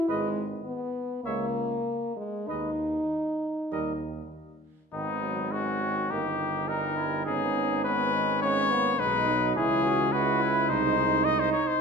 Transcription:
0.08 tuba G#1, french horn G#3, trombone G#3, flugelhorn B4, trumpet D#5
0.65 french horn B3
1.24 tuba C#2, trombone G#3, french horn A#3, flugelhorn C#5, trumpet E5
2.17 french horn G#3
2.47 tuba D#2, trombone G#3, french horn D#4, flugelhorn B4, trumpet D#5
3.72 tuba D#2, trombone G3, flugelhorn A#4, trumpet D#5
4.93 tuba G#1, french horn D#3, flugelhorn B3, trumpet D#4
5.22 french horn F#3
5.52 french horn G#3, flugelhorn C#4, trumpet F#4
5.81 french horn D#3
6.10 tuba G1, french horn D#3, trombone A#3, flugelhorn D#4, trumpet G4
6.40 trombone D#4
6.68 french horn G3, flugelhorn D#4, trumpet A#4
6.97 flugelhorn E4
7.25 tuba G#1, french horn B3, trombone C#4, flugelhorn D#4, trumpet G#4
7.84 french horn G#3, trombone B3, flugelhorn C#4, trumpet B4
8.15 trombone D#4
8.42 french horn G#3, flugelhorn B3, trombone C#4, trumpet C#5
8.71 french horn A#3, trombone B3
8.98 tuba B1, french horn G#3, flugelhorn D#4, trombone D#4, trumpet B4
9.28 french horn F#3, trombone D#4
9.55 tuba C#2, french horn E3, flugelhorn C#4, trombone E4, trumpet G#4
9.84 trombone F#4
10.12 french horn G#3, trombone E4, flugelhorn F#4, trumpet B4
10.41 flugelhorn E4
10.69 tuba C2, french horn G#3, trombone D#4, flugelhorn D#4, trumpet C5
10.97 trombone D#4
11.25 flugelhorn D#4, trumpet D#5
11.40 trumpet C5
11.53 trumpet C#5
11.67 trumpet C5

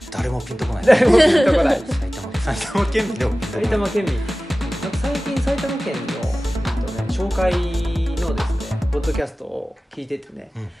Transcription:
0.08 synth arpeggio sound E4, closed hi-hat
0.18 synth arpeggio sound C#4, kick, snare, closed hi-hat, high conga
0.29 synth arpeggio sound C#4, closed hi-hat
0.40 synth arpeggio sound A4, open hi-hat
0.51 synth arpeggio sound A3, closed hi-hat
0.62 synth arpeggio sound A4, kick, snare, closed hi-hat
0.72 synth arpeggio sound E4, closed hi-hat
0.83 synth arpeggio sound A3, open hi-hat
0.94 synth arpeggio sound E4, closed hi-hat
1.05 synth arpeggio sound A3, kick, snare, closed hi-hat
1.16 synth arpeggio sound C#4, closed hi-hat
1.26 synth arpeggio sound A4, open hi-hat
1.37 synth arpeggio sound A3
1.48 synth arpeggio sound A3, kick, snare, closed hi-hat
1.59 synth arpeggio sound E4, open hi-hat
1.70 synth arpeggio sound A3, open hi-hat
1.80 synth arpeggio sound E4, closed hi-hat
1.91 synth arpeggio sound C#4, kick, snare, closed hi-hat
2.02 synth arpeggio sound C#4, closed hi-hat
2.13 synth arpeggio sound A4, open hi-hat
2.24 synth arpeggio sound A3, closed hi-hat
2.34 synth arpeggio sound A4, kick, snare, closed hi-hat
2.45 synth arpeggio sound E4, closed hi-hat
2.56 synth arpeggio sound A3, open hi-hat
2.67 synth arpeggio sound E4, closed hi-hat
2.77 synth arpeggio sound A3, kick, snare, closed hi-hat
2.88 synth arpeggio sound C#4, closed hi-hat
2.99 synth arpeggio sound A4, snare, open hi-hat
3.10 synth arpeggio sound A3, closed hi-hat
3.21 synth arpeggio sound A3, kick, snare, closed hi-hat
3.31 synth arpeggio sound E4, closed hi-hat, high conga
3.42 synth arpeggio sound A3, snare, open hi-hat
3.53 synth arpeggio sound E4, closed hi-hat
3.64 synth arpeggio sound A3, kick, snare, closed hi-hat, high conga
3.75 synth arpeggio sound C#4, closed hi-hat
3.85 synth arpeggio sound A4, snare, open hi-hat
3.96 synth arpeggio sound A3, closed hi-hat
4.07 synth arpeggio sound A3, kick, snare, closed hi-hat
4.18 synth arpeggio sound E4, closed hi-hat
4.29 synth arpeggio sound A3, snare, open hi-hat
4.39 synth arpeggio sound E4, closed hi-hat
4.50 synth arpeggio sound A3, kick, snare, closed hi-hat
4.61 synth arpeggio sound C#4, snare, closed hi-hat
4.72 synth arpeggio sound A4, snare, open hi-hat
4.83 synth arpeggio sound A3, snare, closed hi-hat
4.93 synth arpeggio sound A3, kick, snare, closed hi-hat
5.04 synth arpeggio sound C#4, snare, open hi-hat
5.15 synth arpeggio sound A4, snare, open hi-hat
5.26 synth arpeggio sound A3, snare, closed hi-hat
5.37 synth arpeggio sound A3, kick, snare, closed hi-hat
5.47 synth arpeggio sound C#4, snare, closed hi-hat
5.58 synth arpeggio sound A3, snare, open hi-hat
5.69 synth arpeggio sound C#4, snare, closed hi-hat
5.80 snare
5.94 snare
6.08 snare
6.23 synth arpeggio sound A3, kick, closed hi-hat, crash
6.34 synth arpeggio sound C#4, closed hi-hat
6.44 analog synth bass A1, synth arpeggio sound A4, open hi-hat
6.55 analog synth bass A1, synth arpeggio sound A3, closed hi-hat
6.66 synth arpeggio sound A3, kick, clap, closed hi-hat
6.77 analog synth bass A1, synth arpeggio sound E4, closed hi-hat, high conga
6.88 synth arpeggio sound A3, open hi-hat
6.98 analog synth bass A2, synth arpeggio sound E4, closed hi-hat
7.09 synth arpeggio sound C#4, kick, closed hi-hat, high conga
7.20 synth arpeggio sound C#4, closed hi-hat
7.31 analog synth bass A1, synth arpeggio sound A4, open hi-hat
7.42 analog synth bass A1, synth arpeggio sound A3, closed hi-hat
7.52 synth arpeggio sound A4, kick, clap, closed hi-hat
7.63 synth arpeggio sound E4, closed hi-hat
7.74 analog synth bass A1, synth arpeggio sound A3, open hi-hat
7.79 closed hi-hat
7.85 analog synth bass A1, synth arpeggio sound E4, closed hi-hat
7.96 synth arpeggio sound A3, kick, closed hi-hat
8.06 synth arpeggio sound C#4, closed hi-hat
8.17 analog synth bass A1, synth arpeggio sound A4, open hi-hat
8.28 analog synth bass A1, synth arpeggio sound A3, closed hi-hat
8.39 synth arpeggio sound A3, kick, clap, closed hi-hat
8.50 analog synth bass A1, synth arpeggio sound E4, open hi-hat
8.60 synth arpeggio sound A3, open hi-hat
8.71 analog synth bass A2, synth arpeggio sound E4, closed hi-hat
8.82 synth arpeggio sound C#4, kick, closed hi-hat
8.93 synth arpeggio sound C#4, closed hi-hat
9.03 analog synth bass A1, synth arpeggio sound A4, open hi-hat
9.14 analog synth bass A1, synth arpeggio sound A3, closed hi-hat

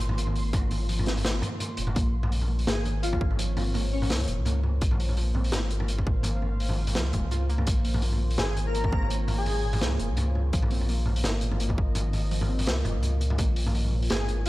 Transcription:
Already playing: sub bass G#1, analog synth pad A#3 F4 C5 C#5, synth texture C6
0.00 synth pluck A#2, closed hi-hat
0.09 mid tom
0.18 synth pluck A#3, closed hi-hat
0.27 mid tom
0.36 open hi-hat
0.53 kick, closed hi-hat, mid tom
0.71 mid tom, open hi-hat
0.89 synth pluck F3, open hi-hat
0.99 mid tom
1.06 synth pluck C4, snare, closed hi-hat
1.17 mid tom, open hi-hat
1.24 synth pluck A#3, snare, closed hi-hat
1.42 closed hi-hat, mid tom
1.60 closed hi-hat, mid tom
1.77 sub bass F1, synth pluck A#2, closed hi-hat
1.87 mid tom
1.95 sub bass A#1, analog synth pad A#3, synth pluck A#3, kick, closed hi-hat, mid tom
2.23 analog synth pad F4, mid tom
2.27 analog synth pad C#5
2.32 analog synth pad C5, open hi-hat
2.42 mid tom
2.50 synth pluck A#2
2.59 open hi-hat
2.67 sub bass G#1, synth pluck A#3, digital synth lead G#4, snare, closed hi-hat, mid tom
2.77 digital synth lead G#4
2.85 closed hi-hat, mid tom
3.03 digital synth lead F4, closed hi-hat
3.12 digital synth lead F4, kick, mid tom
3.21 kick
3.31 mid tom
3.39 synth pluck F3, closed hi-hat
3.57 synth pluck C4, mid tom, open hi-hat
3.74 synth pluck A#3, mid tom, open hi-hat
3.92 digital synth lead C#4
4.02 digital synth lead C#4, mid tom, open hi-hat
4.10 sub bass C#2, snare, closed hi-hat
4.15 closed hi-hat
4.19 closed hi-hat, mid tom
4.23 closed hi-hat
4.28 sub bass F1, synth pluck A#2, closed hi-hat
4.38 sub bass C#2
4.45 synth pluck A#3, closed hi-hat, mid tom
4.63 mid tom
4.81 sub bass A#1, kick, closed hi-hat
4.91 mid tom
5.00 open hi-hat
5.09 analog synth pad F5, mid tom
5.17 synth pluck F3, open hi-hat
5.35 synth pluck C4, mid tom
5.44 open hi-hat
5.52 sub bass G#1, synth pluck A#3, snare, closed hi-hat, mid tom
5.71 closed hi-hat
5.80 mid tom
5.88 closed hi-hat
5.98 kick, mid tom
6.07 synth pluck A#2, kick
6.23 synth pluck A#3, closed hi-hat, mid tom
6.42 mid tom
6.60 open hi-hat
6.69 mid tom
6.87 mid tom, open hi-hat
6.95 sub bass C#2, synth pluck F3, snare, closed hi-hat
7.13 sub bass F1, synth pluck G#3, kick, closed hi-hat, mid tom
7.23 sub bass C#2
7.31 synth pluck F4, closed hi-hat, mid tom
7.49 synth pluck A#3, closed hi-hat
7.58 mid tom
7.67 sub bass A#1, kick, closed hi-hat, mid tom
7.85 synth pluck A#2, open hi-hat
7.94 analog synth pad C#5, mid tom
8.02 synth pluck A#3, open hi-hat
8.12 mid tom
8.31 open hi-hat
8.38 sub bass G#1, digital synth lead G#4, snare, closed hi-hat, mid tom
8.48 digital synth lead G#4
8.56 closed hi-hat, mid tom
8.67 digital synth lead A#4
8.75 synth pluck F3, closed hi-hat
8.84 digital synth lead A#4, kick, mid tom
8.92 synth pluck C4, kick
9.02 mid tom
9.10 synth pluck A#3, closed hi-hat
9.28 mid tom, open hi-hat
9.38 digital synth lead G#4
9.46 mid tom, open hi-hat
9.64 synth pluck A#2
9.73 mid tom, open hi-hat
9.81 sub bass C#2, synth pluck A#3, snare, closed hi-hat
9.91 mid tom
9.99 sub bass F1, closed hi-hat
10.09 sub bass C#2
10.17 closed hi-hat, mid tom
10.35 mid tom
10.53 sub bass A#1, synth pluck F3, kick, closed hi-hat
10.62 mid tom
10.71 synth pluck C4, open hi-hat
10.81 analog synth pad D#5, mid tom
10.89 synth pluck A#3, open hi-hat
11.06 mid tom
11.16 open hi-hat
11.24 sub bass G#1, snare, closed hi-hat, mid tom
11.41 synth pluck A#2, closed hi-hat
11.52 mid tom
11.60 synth pluck A#3, closed hi-hat
11.69 kick, mid tom
11.78 kick
11.95 closed hi-hat, mid tom
12.13 mid tom, open hi-hat
12.31 synth pluck F3, open hi-hat
12.41 mid tom
12.49 synth pluck C4
12.59 mid tom, open hi-hat
12.67 sub bass C#2, synth pluck A#3, snare, closed hi-hat
12.85 sub bass F1, closed hi-hat, mid tom
12.94 sub bass C#2
13.03 closed hi-hat, mid tom
13.21 synth pluck A#2, closed hi-hat
13.30 mid tom
13.38 sub bass A#1, synth pluck A#3, kick, closed hi-hat, mid tom
13.56 open hi-hat
13.67 analog synth pad C#5, mid tom
13.75 open hi-hat
13.84 mid tom
13.92 synth pluck A#2
14.02 open hi-hat
14.10 sub bass G#1, synth pluck A#3, digital synth lead G#4, snare, closed hi-hat, mid tom
14.20 digital synth lead G#4
14.28 closed hi-hat, mid tom
14.46 closed hi-hat

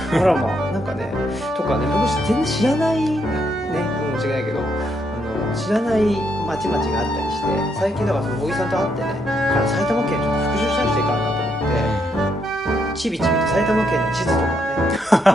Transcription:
Already playing: grand piano C2 C3 D#3 G3 C4 G4, double bass C2
0.08 bandoneon D#4 D#5
0.31 double bass G1, grand piano G1 G2 D#3 G3 C4, bandoneon G4 G5
0.35 grand piano G4
0.47 bandoneon D#4 D#5
0.57 bandoneon D4 D5
0.86 bandoneon C4 C5
0.99 bandoneon A#3 A#4
1.12 double bass C2, grand piano C2 C3 D#3 G3 C4 G4, bandoneon C4 C5
1.40 bandoneon D4 D5
1.63 grand piano D2 D3 F#3 A3 F#4, double bass D2
1.91 violin A5
2.17 violin G5
2.30 violin F#5
2.41 grand piano A1 A2 D3 F#3 A3, double bass A1, violin G5
2.45 grand piano F#4
2.69 violin A5
3.17 bandoneon G5
3.23 double bass D2, grand piano D2 D3 F#3 A3 F#4, bandoneon F#4 F#5
3.50 double bass G1
3.56 grand piano F#1
3.63 grand piano G1
3.69 grand piano G#1 D3
3.74 grand piano A1 A2 F#3 A3 F#4, double bass A1, bandoneon D4 D5
4.14 bandoneon C4 C5
4.53 grand piano D2 D3 F#3 A3 F#4, double bass D2, bandoneon C5
4.58 bandoneon C4
4.79 bandoneon D5
4.83 bandoneon D4
5.22 bandoneon C4 C5
5.34 grand piano A1 A2 D3 F#3 A3 F#4, double bass A1
5.60 bandoneon D4 D5
5.86 double bass G1, grand piano G1 G2 D3 G3 A#3
5.90 grand piano G4
6.12 violin A5
6.53 violin A5
6.66 double bass D2, grand piano D2 D3 G3 A#3 G4
6.80 violin A#5
7.18 violin A5
7.43 grand piano G1 G2 D3 G3 A#3 G4, double bass G1
7.57 violin A#5
7.93 double bass A1, grand piano A1 A2 C#3 G3 A3 E4
7.98 bandoneon A3 A4
8.23 bandoneon B3 B4
8.49 bandoneon C#4 C#5
8.71 grand piano E1 E2 C#3 G3 A3 E4, double bass E1, bandoneon D4 D5
9.00 bandoneon E4 E5
9.26 bandoneon C#4 C#5
9.50 grand piano A1 A2 C#3 G3 A3 E4, double bass A1
9.77 double bass C2, bandoneon D4 D5
9.83 grand piano B1
9.90 grand piano C2
9.97 grand piano C#2 D3
10.03 double bass D2, grand piano D2 D3 F#3 A3 F#4
10.31 violin F#5
10.57 violin G5
10.80 double bass A1, grand piano A1 A2 D3 F#3 A3, violin A5
10.84 grand piano F#4
11.08 violin F#5
11.38 bandoneon A#3 A#4
11.60 double bass D2, grand piano D2 D3 F#3 A3 F#4, bandoneon C4 C5, violin A5
12.13 double bass G1, grand piano G1 G2 D3 G3 A#3 G4, bandoneon D4 D5
12.43 bandoneon G4 G5
12.66 double bass D2, grand piano D2 D3 G3 A#3 G4
13.20 double bass E2, grand piano E2 D3 E3 G#3 B3 E4, bandoneon E4 E5
13.45 double bass B1, grand piano B1 B2 D3 G#3 B3
13.50 grand piano E4
14.25 double bass E2, grand piano E2 C#3 E3 G3 A3 E4, bandoneon C#4 C#5
14.77 double bass E2, grand piano E2 C#3 E3 G3 A3 E4

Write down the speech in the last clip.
あらまあ なんかねとかね僕全然知らないねもう申し訳ないけどあの知らない町々があったりして最近だからその茂木さんと会ってねから埼玉県ちょっと復習しなくちゃいかんなと思って、ちびちびと埼玉県の地図とかね